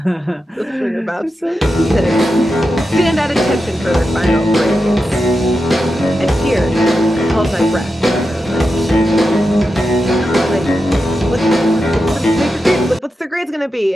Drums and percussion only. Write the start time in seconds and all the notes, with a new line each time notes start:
1.61 kick, open hi-hat
1.90 kick, high conga
2.06 snare
2.19 snare, open hi-hat
2.48 low conga
2.63 kick
2.78 kick, open hi-hat
3.05 high conga, low conga
3.36 snare, open hi-hat
3.64 low conga
3.79 high conga
3.94 kick, open hi-hat
4.22 kick, high conga
4.54 snare, open hi-hat
4.97 kick
5.12 kick, open hi-hat
5.40 high conga, low conga
5.70 snare, open hi-hat
5.99 low conga
6.13 high conga
6.28 kick, open hi-hat
6.56 kick, high conga
6.73 snare
6.86 snare, open hi-hat
7.16 low conga
7.30 kick
7.45 kick, open hi-hat
7.74 high conga
8.03 snare, open hi-hat
8.31 low conga
8.46 high conga
8.60 kick, open hi-hat
8.89 kick, high conga
9.04 snare
9.17 snare, open hi-hat
9.48 high conga, low conga
9.61 kick
9.75 kick, open hi-hat, low conga
10.05 snare, high conga, low conga
10.34 snare, open hi-hat
10.63 low conga
10.78 high conga
10.91 kick, open hi-hat
11.21 kick, high conga
11.36 snare
11.51 snare, open hi-hat
11.78 low conga
11.93 kick
12.07 kick, open hi-hat
12.36 snare, high conga, low conga
12.65 snare, open hi-hat
12.95 low conga